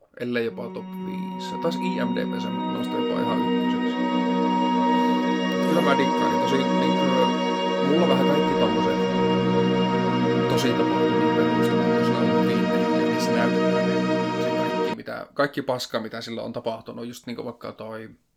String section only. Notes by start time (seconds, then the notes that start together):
0.46 F#3
1.30 B3
2.42 D#4
2.70 A#4
3.87 C#5
7.97 B2
8.33 A#3
11.37 D#5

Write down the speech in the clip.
Ellei jopa top 5. Taas IMDB se nostaa jopa ihan ykköseksi. Et kyllä Joo. mä dikkaan, niin tosin niinkö, mulla vähän kaikki tommoset tosi tapahtumiin perustuvat, jos ne on hyvin tehtyjä, niissä näytetään ne, se kaikki, mitä, kaikki paska, mitä sillä on tapahtunut, just niin kuin vaikka toi